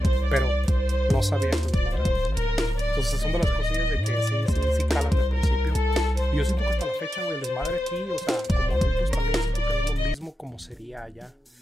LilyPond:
<<
  \new Staff \with { instrumentName = "Violin section" } { \time 4/4 \key c \dorian \tempo 4 = 142 c''8 d''4 c''4. c''8 r8 | d''8 c''4 bes'4 d''4 ees''8 | d''8 ees''4 d''4 c''4 bes'8 | c''8 bes'4 a'4 c''4 d''8 |
c''8 d''4 c''4. c''8 r8 | d''8 c''4 bes'4 d''4 ees''8 | }
  \new Staff \with { instrumentName = "808-style bass" } { \clef bass \time 4/4 \key c \dorian c,4. c,4 g,8. ees,8. | d,,8 d,16 d,,8 a,,16 d,,2~ d,,8 | d,,4~ d,,16 a,4~ a,16 d,4. | c,8. c,8. c,2 bes,,8 |
r1 | d,,8 d,16 d,,8 a,,16 d,,2~ d,,8 | }
  \new DrumStaff \with { instrumentName = "Drums" } \drummode { \time 4/4 <hh bd>8. hh16 r8 <hh bd>8 hh8 <hh bd>8 r16 hh16 <hh sn>32 hh32 hh32 hh32 | <hh bd>8. <hh bd>16 r8 hh8 <hh sn>8 hh8 r16 hh8. | <hh bd>8. hh16 r8 hh8 \tuplet 3/2 { hh16 r16 r16 <hh bd>16 hh16 hh16 } r16 hh16 <hh sn>16 hh16 | <hh bd>8. <hh bd>16 r8 hh8 <hh sn>8 hh8 r16 hh8. |
hh8. hh16 r8 hh8 hh8 hh8 r16 hh16 <hh sn>32 hh32 hh32 hh32 | <hh bd>8. <hh bd>16 r8 <hh ss>8 <hh sn>8 hh8 r16 hh8. | }
>>